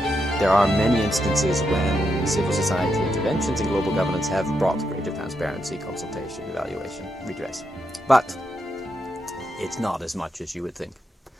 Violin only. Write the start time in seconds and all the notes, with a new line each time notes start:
0.04 G5
0.31 F5
0.59 E5
0.95 D5
1.12 C5
1.49 A#4
1.68 F4
1.95 G4
2.22 A4
2.36 A#4
2.50 C5
2.59 A#4
2.77 A4
3.06 E4
3.32 D4
5.01 E5
5.29 D5
5.57 F5
5.93 G5
6.12 A5
6.39 E5
6.66 F5
7.03 G5
7.21 F5
7.48 E5
7.75 D5
8.29 G5
8.58 F5
8.85 A5
9.22 A#5
9.40 C6
9.68 G5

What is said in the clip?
there are many instances when civil society interventions in global governance have brought greater transparency, consultation, evaluation, redress. But it's not as much as you would think.